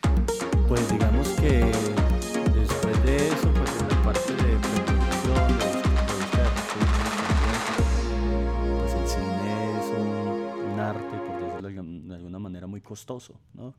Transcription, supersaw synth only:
X:1
M:4/4
L:1/16
Q:1/4=124
K:Bbdor
V:1 name="Supersaw synth"
[DFABd] z2 [DFABd] z2 [DFABe]3 [DFABd] z [DFABc] z [DFABd]3 | [DFABd] z2 [DFABd] z2 [DFABe]3 [DFABd] z [DFABc] z [DFABd]3 | [CFGAc] z2 [CFGAc] z2 [CFGAe]3 [CFGAc] z [CFGAB] z [CFGAc]3 | z16 |
[DFABd]16- | [DFABd]16 |]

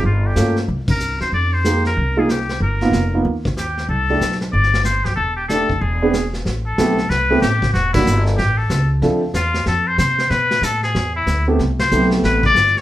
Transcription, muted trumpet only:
X:1
M:4/4
L:1/8
Q:"Swing" 1/4=187
K:Gmix
V:1 name="Muted trumpet"
F G2 z2 _B2 c | d c2 _B2 _A G2 | ^A4 z2 G2 | A3 z d2 c G |
A G A2 ^G3 z | [K:Am] z A3 B2 G2 | ^F E2 z G A2 z | z2 F2 A c c2 |
B2 A ^G2 E2 z | z c2 z B d2 ^c |]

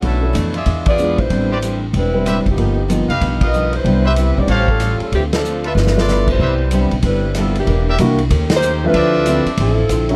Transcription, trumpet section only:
X:1
M:4/4
L:1/8
Q:"Swing" 1/4=188
K:C
V:1 name="Trumpet section"
[AB^ce]3 [F_Ade]3 z2 | z [GBcd] z4 [GBce] z | z3 [GB^df]3 z2 | z [GBce] z2 [GA^c^e]3 z |
z3 [FABe] z4 | [GBce] z6 z | z [G_Bde] z6 | [CDde]4- [CDde] z3 |]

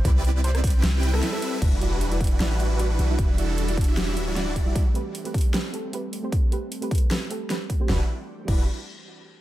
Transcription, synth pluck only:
X:1
M:4/4
L:1/16
Q:"Swing 16ths" 1/4=153
K:Em
V:1 name="Synth pluck"
z16 | z2 [G,EFd] z2 [G,EFd]3 [G,EFd] z [G,EFB]2 [G,EFd] z2 [G,EFe] | z2 [G,EFd] z2 [G,EFd]3 [G,EFd] z [G,EFB]2 [G,EFd] z2 [G,EFe] | z2 [A,CGB] z2 [A,CGB]3 [A,CGB] z [A,CGA]2 [A,CGB] z2 [A,CGc] |
z2 [A,CGB] z2 [A,CGB]3 [A,CGB] z [A,CGA]2 [A,CGB] z2 [A,CGc] | [G,EFd] z4 z [G,EFd]2 z8 |]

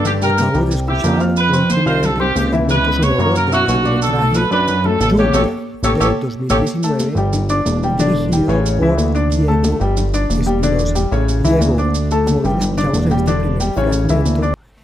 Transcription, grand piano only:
X:1
M:4/4
L:1/8
Q:1/4=182
K:Glyd
V:1 name="Grand piano"
[D,Dd] [G,Gg]2 [G,Gg]2 [Eee'] [_B,_B_b] [=F=f=f']- | [=F=f=f'] [=C=c=c']2 [Fff']2 [Ccc']2 [E,Ee] | [E,Ee] [B,Bb]2 [_B,_B_b]2 [Eee'] [Ccc'] [Ddd']- | [Ddd'] [A,Aa]2 [Ddd']2 [A,Aa]2 [C,Cc] |
[GAc] z2 [GAc] [GAc] z2 [GAc] | z [A,Aa]2 [G,Gg]2 [Ddd']2 [G,Gg] | [D,Dd]2 [G,Gg] [C,Cc]2 [E,Ee]2 [Ddd']- | [Ddd'] [A,Aa]2 [G,Gg]2 [Ddd']2 [G,Gg] |
[D,Dd]2 [G,Gg] [C,Cc]2 [E,Ee]2 [Ddd']- | [Ddd'] [A,Aa]2 [G,Gg]2 [Ddd']2 [G,Gg] | [D,Dd]2 [G,Gg] [C,Cc]2 [E,Ee]2 [Ddd'] |]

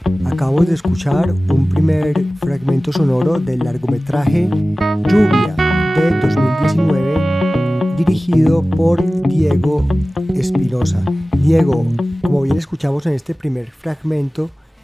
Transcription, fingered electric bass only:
X:1
M:4/4
L:1/16
Q:1/4=114
K:F#
V:1 name="Fingered electric bass" clef=bass
F,, E,, z2 F, z E,, z F, F,,6 z | z16 | G,,4 G,,2 G,, G,,2 z D,,2 z2 G,, G,,- | G,, z G,,2 z2 F,,2 z B,,2 z2 G,, z B,, |
F,,4 F,2 F, F,,2 z C,,2 z2 F, F,- | F, z F,,2 z2 E,,2 z A,,2 z2 F, z F,, |]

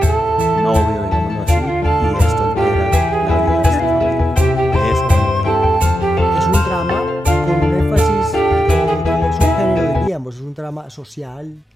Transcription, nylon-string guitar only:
X:1
M:2/4
L:1/8
Q:1/4=83
K:Ddor
V:1 name="Nylon-string guitar"
A,, E, E E, | D, [A,DF] A,, [A,DF] | E, [B,E^G] B,, [B,EG] | C, [CEG] G,, [CEG] |
F,, [CFA] C, [CFA] | D, [DFA] A,, [DFA] | E, [B,E^G] B,, [B,EG] |]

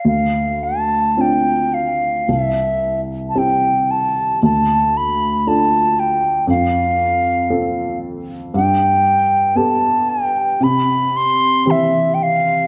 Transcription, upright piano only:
X:1
M:4/4
L:1/8
Q:1/4=57
K:Ddor
V:1 name="Upright piano"
D,,2 [CDF]2 C,,2 [CEG]2 | D,,2 [DFA]2 F,,2 [CFA]2 | G,,2 [B,GA]2 C,2 [E,CG]2 |]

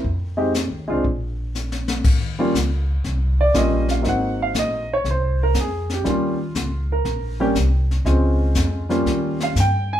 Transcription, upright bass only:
X:1
M:4/4
L:1/8
Q:"Swing" 1/4=120
K:Ebmix
V:1 name="Upright bass" clef=bass
F,,2- (3F,, E,, C,, B,,,4 | E,,2 D,,2 C,,2 B,,,2 | A,,,2 B,,,2 C,,2 F,,2 | E,,2 D,,2 B,,,2 C,,2 |
D,,2 F,,2 E,,2 G,,2 |]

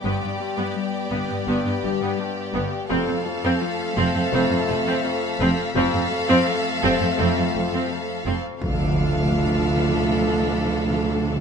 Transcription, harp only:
X:1
M:4/4
L:1/8
Q:1/4=84
K:Ddor
V:1 name="Harp" clef=bass
[G,,G,D] G,, G, G, G,, G, G,, G,, | F,, F,, F, F, F,, F, F,, F,, | F,, F,, F, F, F,, F, F,, F,, | z8 |]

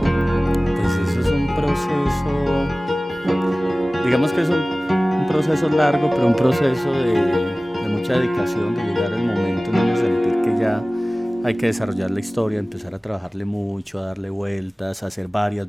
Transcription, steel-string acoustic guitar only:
X:1
M:4/4
L:1/16
Q:"Swing 16ths" 1/4=74
K:F#
V:1 name="Steel-string acoustic guitar"
E, C G C A G A G E, C G C A G A G | F, C E C A E A E F, C E C A E A E | E, C E C A E A E E, C E C A E A E | [F,A,CEA]16 |]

